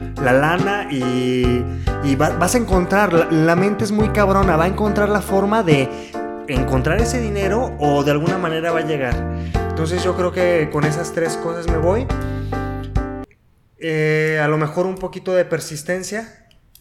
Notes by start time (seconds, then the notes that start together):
Already playing: G#1
0.16 C4 F4 G#4, closed hi-hat
0.58 C4 F4 G#4, snare, closed hi-hat
1.01 C4 F4 G#4, closed hi-hat
1.43 F1 C4 F4 G#4, kick, closed hi-hat
1.87 G1 B3 D4 G4, kick, closed hi-hat
2.29 B3 D4 G4, closed hi-hat
2.71 B3 D4 G4, kick, closed hi-hat
3.14 B3 D4 G4, snare
3.56 B3 D4 G4, high tom
3.79 mid tom
4.00 C2 B3 D4 G4, mid tom
4.42 D2 A3 D4 F4, kick, closed hi-hat
4.85 A3 D4 F4, closed hi-hat
5.27 A3 D4 F4, closed hi-hat
5.70 A3 D4 F4, snare, closed hi-hat
6.13 A3 D4 F4, closed hi-hat
6.56 C2 A3 D4 F4, kick, closed hi-hat
6.99 D2 A#3 D4 F4, kick, closed hi-hat
7.42 A#3 D4 F4, closed hi-hat
7.83 A#3 D4 F4, closed hi-hat
8.26 A#3 D4 F4, snare, closed hi-hat
8.69 A#3 D4 F4, closed hi-hat
9.11 E2 A#3 D4 F4, kick, closed hi-hat
9.54 F2 A3 F4 G4, kick, closed hi-hat
9.97 A3 F4 G4, closed hi-hat
10.39 A3 F4 G4, closed hi-hat
10.82 A3 F4 G4, snare, closed hi-hat
11.25 A3 F4 G4, closed hi-hat
11.68 F1 A3 F4 G4, kick, closed hi-hat
12.09 G1 C4 D4 G4, kick, closed hi-hat
12.52 C4 D4 G4, closed hi-hat
12.95 C4 D4 G4, kick, closed hi-hat